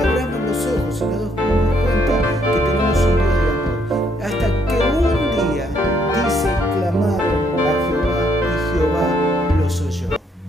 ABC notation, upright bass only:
X:1
M:4/4
L:1/8
Q:"Swing" 1/4=165
K:Dm
V:1 name="Upright bass" clef=bass
D,,4 A,,,4 | F,,,4 A,,,2 ^C,,2 | F,,,3 z A,,,4 | G,,,3 D,, B,,,3 z |
D,,3 A,,, G,,3 z | D,,3 z A,,,4 | D,,4 F,,3 A,,, |]